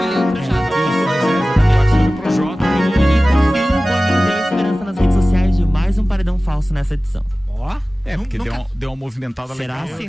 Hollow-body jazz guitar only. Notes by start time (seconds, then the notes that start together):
0.15 F#3 A#3 C#4 F4
0.86 F#3 A#3 C#4 E4
1.21 F#3 A#3 C#4 E4
1.91 F#3 G#3 C4 D#4
2.24 F#3 G#3 C4 D#4
2.61 F#3 G#3 C#4 F#4
2.96 F3 G#3 C#4 D#4
3.31 F3 G#3 C#4 D#4
4.08 F#3 A#3 C#4 F4
4.51 F#3 A#3 C#4 F4
4.97 F#3 A#3 C#4
5.01 F4